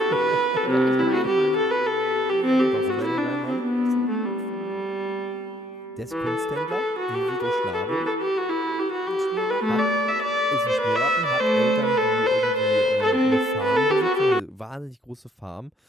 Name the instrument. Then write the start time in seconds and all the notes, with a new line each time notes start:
viola
0.00 A4
0.12 B4
0.56 A4
0.69 C3
0.99 E4
1.14 F#4
1.27 G4
1.57 A4
1.71 B4
1.87 A4
2.29 G4
2.45 C4
2.60 G4
2.90 F#4
3.04 E4
3.18 D4
3.48 C4
3.61 B3
4.09 A3
4.25 G3
6.11 E3
6.27 A4
6.56 B4
6.70 A4
6.99 F#4
7.14 G4
7.28 F#4
7.42 B4
7.74 A4
7.90 E3
8.07 A4
8.21 G4
8.37 F#4
8.49 E4
8.79 G4
8.92 F#4
9.07 G4
9.37 A4
9.50 B4
9.64 A3
9.79 D5
10.09 E5
10.23 D5
10.69 C5
10.80 B4
10.96 E5
11.26 D5
11.40 A3 C5
11.85 B4
11.97 A4
12.27 C5
12.43 B4
12.57 C5
13.03 A4
13.15 C4
13.32 A4
13.62 B4
13.77 A4
13.91 G4
14.04 F#4
14.17 G4
14.32 F#4